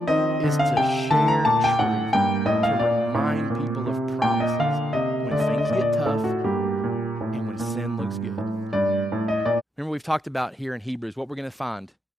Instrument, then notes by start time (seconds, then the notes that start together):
grand piano
0.07 D#3 C4 D#5
0.44 D3
0.59 F5
0.77 C3 G5
1.10 D3 A3 A5
1.28 A#5
1.45 A#2 A5
1.64 G5
1.79 A2 F#5
2.13 G2 A#3 G5
2.46 A2 D#5
2.63 F5
2.79 A#2 D5
3.14 A2 C4
3.50 A#2
3.86 C3
4.22 A#2 A#3 G5
4.40 D#5
4.59 D3 F5
4.93 C3 D#5
5.31 D3 A3 D5
5.40 D#5
5.47 D5
5.58 D#5
5.65 D5
5.70 A#2 D#5
5.81 D5
6.06 A2 A4
6.24 F#4
6.44 G2 A#3 G4
6.84 A#2
7.21 A2
7.60 A#2
7.99 G2
8.38 A2
8.73 G2 D5
9.12 A2
9.28 D#5
9.46 A#2 D5